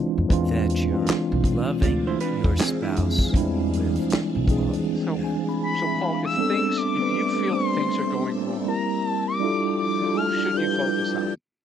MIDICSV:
0, 0, Header, 1, 8, 480
1, 0, Start_track
1, 0, Tempo, 759494
1, 191, Time_signature, 4, 2, 24, 8
1, 7180, End_track
2, 0, Start_track
2, 0, Title_t, "Analog synth lead"
2, 0, Program_c, 0, 81
2, 3560, Note_on_c, 0, 83, 93
2, 3920, Note_off_c, 0, 83, 0
2, 3945, Note_on_c, 0, 88, 114
2, 4279, Note_on_c, 0, 86, 102
2, 4288, Note_off_c, 0, 88, 0
2, 4757, Note_on_c, 0, 84, 95
2, 4767, Note_off_c, 0, 86, 0
2, 5234, Note_off_c, 0, 84, 0
2, 5484, Note_on_c, 0, 82, 84
2, 5744, Note_off_c, 0, 82, 0
2, 5744, Note_on_c, 0, 81, 84
2, 5842, Note_off_c, 0, 81, 0
2, 5858, Note_on_c, 0, 86, 101
2, 6167, Note_off_c, 0, 86, 0
2, 6182, Note_on_c, 0, 86, 96
2, 6427, Note_on_c, 0, 89, 109
2, 6436, Note_off_c, 0, 86, 0
2, 6675, Note_on_c, 0, 91, 115
2, 6685, Note_off_c, 0, 89, 0
2, 7153, Note_off_c, 0, 91, 0
2, 7180, End_track
3, 0, Start_track
3, 0, Title_t, "String machine"
3, 0, Program_c, 1, 50
3, 195, Note_on_c, 1, 62, 76
3, 195, Note_on_c, 1, 68, 62
3, 196, Note_on_c, 1, 60, 67
3, 196, Note_on_c, 1, 77, 85
3, 4008, Note_off_c, 1, 60, 0
3, 4008, Note_off_c, 1, 62, 0
3, 4008, Note_off_c, 1, 68, 0
3, 4008, Note_off_c, 1, 77, 0
3, 4027, Note_on_c, 1, 57, 78
3, 4027, Note_on_c, 1, 76, 67
3, 4028, Note_on_c, 1, 81, 86
3, 4029, Note_on_c, 1, 74, 75
3, 4030, Note_on_c, 1, 67, 65
3, 5455, Note_off_c, 1, 57, 0
3, 5455, Note_off_c, 1, 81, 0
3, 5456, Note_off_c, 1, 67, 0
3, 5456, Note_off_c, 1, 74, 0
3, 5468, Note_on_c, 1, 82, 83
3, 5470, Note_on_c, 1, 67, 83
3, 5930, Note_off_c, 1, 76, 0
3, 5945, Note_off_c, 1, 82, 0
3, 5948, Note_on_c, 1, 53, 80
3, 5948, Note_on_c, 1, 81, 81
3, 5949, Note_on_c, 1, 79, 76
3, 5950, Note_on_c, 1, 74, 73
3, 7180, Note_off_c, 1, 53, 0
3, 7180, Note_off_c, 1, 67, 0
3, 7180, Note_off_c, 1, 74, 0
3, 7180, Note_off_c, 1, 79, 0
3, 7180, Note_off_c, 1, 81, 0
3, 7180, End_track
4, 0, Start_track
4, 0, Title_t, "Hollow-body jazz guitar"
4, 0, Program_c, 2, 26
4, 1161, Note_on_c, 2, 65, 56
4, 1162, Note_on_c, 2, 74, 69
4, 1298, Note_off_c, 2, 74, 0
4, 1299, Note_off_c, 2, 65, 0
4, 1310, Note_on_c, 2, 72, 77
4, 1312, Note_on_c, 2, 64, 67
4, 1392, Note_off_c, 2, 72, 0
4, 1393, Note_off_c, 2, 64, 0
4, 1395, Note_on_c, 2, 71, 85
4, 1399, Note_on_c, 2, 62, 73
4, 1621, Note_off_c, 2, 71, 0
4, 1623, Note_off_c, 2, 62, 0
4, 1638, Note_on_c, 2, 68, 74
4, 1642, Note_on_c, 2, 60, 69
4, 1777, Note_off_c, 2, 68, 0
4, 1779, Note_off_c, 2, 60, 0
4, 1785, Note_on_c, 2, 64, 70
4, 1790, Note_on_c, 2, 56, 59
4, 2478, Note_off_c, 2, 64, 0
4, 2480, Note_off_c, 2, 56, 0
4, 7180, End_track
5, 0, Start_track
5, 0, Title_t, "Tine electric piano"
5, 0, Program_c, 3, 4
5, 0, Control_c, 3, 64, 127
5, 0, Note_on_c, 3, 52, 79
5, 0, Note_on_c, 3, 56, 70
5, 0, Note_on_c, 3, 60, 65
5, 0, Note_on_c, 3, 62, 72
5, 0, Note_on_c, 3, 64, 81
5, 0, Note_on_c, 3, 65, 82
5, 145, Note_off_c, 3, 52, 0
5, 149, Note_off_c, 3, 56, 0
5, 152, Note_off_c, 3, 60, 0
5, 155, Note_off_c, 3, 62, 0
5, 158, Note_off_c, 3, 65, 0
5, 182, Note_on_c, 3, 52, 104
5, 189, Note_on_c, 3, 56, 96
5, 196, Note_on_c, 3, 60, 97
5, 199, Control_c, 3, 64, 0
5, 203, Note_on_c, 3, 62, 89
5, 205, Note_off_c, 3, 64, 0
5, 209, Note_on_c, 3, 65, 118
5, 317, Control_c, 3, 64, 127
5, 471, Note_off_c, 3, 52, 0
5, 474, Note_off_c, 3, 56, 0
5, 477, Note_off_c, 3, 60, 0
5, 481, Note_off_c, 3, 62, 0
5, 484, Note_off_c, 3, 65, 0
5, 571, Note_on_c, 3, 52, 80
5, 576, Note_on_c, 3, 56, 66
5, 583, Note_on_c, 3, 60, 73
5, 590, Note_on_c, 3, 62, 74
5, 596, Note_on_c, 3, 65, 87
5, 1306, Note_off_c, 3, 52, 0
5, 1309, Note_off_c, 3, 56, 0
5, 1312, Note_off_c, 3, 60, 0
5, 1316, Note_off_c, 3, 62, 0
5, 1319, Note_off_c, 3, 65, 0
5, 2103, Note_on_c, 3, 52, 100
5, 2109, Note_on_c, 3, 55, 83
5, 2115, Note_on_c, 3, 60, 104
5, 2123, Note_on_c, 3, 62, 105
5, 2130, Note_on_c, 3, 64, 118
5, 2150, Note_on_c, 3, 56, 100
5, 2161, Note_off_c, 3, 55, 0
5, 2675, Note_off_c, 3, 52, 0
5, 2681, Note_off_c, 3, 60, 0
5, 2685, Note_off_c, 3, 62, 0
5, 2689, Note_off_c, 3, 64, 0
5, 2699, Note_off_c, 3, 56, 0
5, 2824, Note_on_c, 3, 52, 85
5, 2829, Note_on_c, 3, 56, 74
5, 2836, Note_on_c, 3, 60, 79
5, 2843, Note_on_c, 3, 62, 81
5, 2851, Note_on_c, 3, 68, 101
5, 3314, Note_on_c, 3, 80, 66
5, 3452, Note_off_c, 3, 80, 0
5, 3468, Note_on_c, 3, 83, 69
5, 3549, Note_off_c, 3, 83, 0
5, 3557, Note_on_c, 3, 80, 61
5, 3565, Note_off_c, 3, 52, 0
5, 3568, Note_off_c, 3, 56, 0
5, 3572, Note_off_c, 3, 60, 0
5, 3575, Note_off_c, 3, 62, 0
5, 3579, Note_off_c, 3, 68, 0
5, 3693, Note_off_c, 3, 80, 0
5, 3708, Note_on_c, 3, 76, 62
5, 3789, Note_off_c, 3, 76, 0
5, 3799, Note_on_c, 3, 77, 73
5, 4018, Note_off_c, 3, 77, 0
5, 4023, Note_on_c, 3, 55, 85
5, 4029, Note_on_c, 3, 59, 78
5, 4035, Note_on_c, 3, 60, 84
5, 4039, Control_c, 3, 64, 0
5, 4042, Note_on_c, 3, 62, 86
5, 4049, Note_on_c, 3, 69, 96
5, 4144, Control_c, 3, 64, 127
5, 4311, Note_off_c, 3, 55, 0
5, 4314, Note_off_c, 3, 59, 0
5, 4317, Note_off_c, 3, 60, 0
5, 4321, Note_off_c, 3, 62, 0
5, 4324, Note_off_c, 3, 69, 0
5, 4413, Note_on_c, 3, 55, 66
5, 4418, Note_on_c, 3, 59, 62
5, 4425, Note_on_c, 3, 60, 65
5, 4433, Note_on_c, 3, 62, 69
5, 4438, Note_on_c, 3, 71, 82
5, 4684, Note_off_c, 3, 55, 0
5, 4686, Note_off_c, 3, 59, 0
5, 4690, Note_off_c, 3, 60, 0
5, 4693, Note_off_c, 3, 62, 0
5, 4696, Note_off_c, 3, 71, 0
5, 4742, Note_on_c, 3, 55, 73
5, 4748, Note_on_c, 3, 57, 62
5, 4755, Note_on_c, 3, 60, 63
5, 4761, Note_on_c, 3, 62, 62
5, 4768, Note_on_c, 3, 72, 79
5, 5455, Note_off_c, 3, 55, 0
5, 5462, Note_on_c, 3, 55, 71
5, 5467, Note_off_c, 3, 60, 0
5, 5469, Note_off_c, 3, 57, 0
5, 5469, Note_on_c, 3, 58, 60
5, 5475, Note_on_c, 3, 60, 57
5, 5476, Note_off_c, 3, 62, 0
5, 5480, Note_off_c, 3, 72, 0
5, 5480, Control_c, 3, 64, 0
5, 5482, Note_on_c, 3, 64, 70
5, 5489, Note_on_c, 3, 70, 78
5, 5589, Control_c, 3, 64, 127
5, 5874, Note_off_c, 3, 55, 0
5, 5877, Note_off_c, 3, 58, 0
5, 5880, Note_off_c, 3, 60, 0
5, 5884, Note_off_c, 3, 64, 0
5, 5888, Note_off_c, 3, 70, 0
5, 5940, Note_on_c, 3, 55, 90
5, 5947, Note_on_c, 3, 62, 91
5, 5955, Note_on_c, 3, 64, 93
5, 5958, Control_c, 3, 64, 0
5, 5962, Note_on_c, 3, 65, 88
5, 5969, Note_on_c, 3, 69, 97
5, 6076, Control_c, 3, 64, 127
5, 6230, Note_off_c, 3, 55, 0
5, 6233, Note_off_c, 3, 62, 0
5, 6237, Note_off_c, 3, 64, 0
5, 6240, Note_off_c, 3, 65, 0
5, 6244, Note_off_c, 3, 69, 0
5, 6328, Note_on_c, 3, 55, 77
5, 6334, Note_on_c, 3, 62, 60
5, 6341, Note_on_c, 3, 64, 67
5, 6347, Note_on_c, 3, 65, 68
5, 6354, Note_on_c, 3, 69, 72
5, 6601, Note_off_c, 3, 55, 0
5, 6604, Note_off_c, 3, 62, 0
5, 6608, Note_off_c, 3, 64, 0
5, 6610, Note_off_c, 3, 65, 0
5, 6614, Note_off_c, 3, 69, 0
5, 6660, Note_on_c, 3, 55, 77
5, 6667, Note_on_c, 3, 62, 68
5, 6674, Note_on_c, 3, 64, 69
5, 6681, Note_on_c, 3, 65, 68
5, 6686, Note_on_c, 3, 71, 79
5, 7180, Note_off_c, 3, 55, 0
5, 7180, Note_off_c, 3, 62, 0
5, 7180, Note_off_c, 3, 64, 0
5, 7180, Note_off_c, 3, 65, 0
5, 7180, Note_off_c, 3, 71, 0
5, 7180, End_track
6, 0, Start_track
6, 0, Title_t, "Upright bass"
6, 0, Program_c, 4, 32
6, 111, Note_on_c, 4, 41, 83
6, 180, Note_off_c, 4, 41, 0
6, 195, Note_on_c, 4, 40, 95
6, 582, Note_off_c, 4, 40, 0
6, 832, Note_on_c, 4, 35, 90
6, 1022, Note_off_c, 4, 35, 0
6, 1155, Note_on_c, 4, 38, 85
6, 1348, Note_off_c, 4, 38, 0
6, 1550, Note_on_c, 4, 40, 88
6, 1619, Note_off_c, 4, 40, 0
6, 1880, Note_on_c, 4, 41, 81
6, 2071, Note_off_c, 4, 41, 0
6, 2114, Note_on_c, 4, 40, 95
6, 2502, Note_off_c, 4, 40, 0
6, 2749, Note_on_c, 4, 35, 77
6, 2940, Note_off_c, 4, 35, 0
6, 7180, End_track
7, 0, Start_track
7, 0, Title_t, "Muted upright bass strokes"
7, 685, Note_on_c, 9, 29, 42
7, 748, Note_off_c, 9, 29, 0
7, 2602, Note_on_c, 9, 29, 43
7, 2665, Note_off_c, 9, 29, 0
7, 7180, End_track
8, 0, Start_track
8, 0, Title_t, "Drums"
8, 191, Note_on_c, 9, 36, 103
8, 198, Note_on_c, 9, 42, 77
8, 254, Note_off_c, 9, 36, 0
8, 261, Note_off_c, 9, 42, 0
8, 440, Note_on_c, 9, 42, 58
8, 503, Note_off_c, 9, 42, 0
8, 672, Note_on_c, 9, 42, 71
8, 693, Note_on_c, 9, 38, 105
8, 694, Note_on_c, 9, 39, 82
8, 736, Note_off_c, 9, 42, 0
8, 757, Note_off_c, 9, 38, 0
8, 758, Note_off_c, 9, 39, 0
8, 909, Note_on_c, 9, 36, 79
8, 915, Note_on_c, 9, 42, 58
8, 972, Note_off_c, 9, 36, 0
8, 979, Note_off_c, 9, 42, 0
8, 1149, Note_on_c, 9, 36, 84
8, 1154, Note_on_c, 9, 42, 73
8, 1213, Note_off_c, 9, 36, 0
8, 1217, Note_off_c, 9, 42, 0
8, 1392, Note_on_c, 9, 42, 65
8, 1456, Note_off_c, 9, 42, 0
8, 1545, Note_on_c, 9, 36, 83
8, 1608, Note_off_c, 9, 36, 0
8, 1628, Note_on_c, 9, 42, 79
8, 1646, Note_on_c, 9, 38, 104
8, 1647, Note_on_c, 9, 39, 84
8, 1692, Note_off_c, 9, 42, 0
8, 1709, Note_off_c, 9, 38, 0
8, 1710, Note_off_c, 9, 39, 0
8, 1873, Note_on_c, 9, 42, 74
8, 1937, Note_off_c, 9, 42, 0
8, 2014, Note_on_c, 9, 36, 74
8, 2077, Note_off_c, 9, 36, 0
8, 2110, Note_on_c, 9, 36, 113
8, 2120, Note_on_c, 9, 42, 77
8, 2174, Note_off_c, 9, 36, 0
8, 2183, Note_off_c, 9, 42, 0
8, 2360, Note_on_c, 9, 42, 60
8, 2423, Note_off_c, 9, 42, 0
8, 2500, Note_on_c, 9, 42, 42
8, 2563, Note_off_c, 9, 42, 0
8, 2591, Note_on_c, 9, 42, 80
8, 2612, Note_on_c, 9, 38, 105
8, 2613, Note_on_c, 9, 39, 84
8, 2654, Note_off_c, 9, 42, 0
8, 2675, Note_off_c, 9, 38, 0
8, 2676, Note_off_c, 9, 39, 0
8, 2828, Note_on_c, 9, 36, 81
8, 2835, Note_on_c, 9, 42, 54
8, 2892, Note_off_c, 9, 36, 0
8, 2898, Note_off_c, 9, 42, 0
8, 2991, Note_on_c, 9, 42, 51
8, 3055, Note_off_c, 9, 42, 0
8, 7180, End_track
0, 0, End_of_file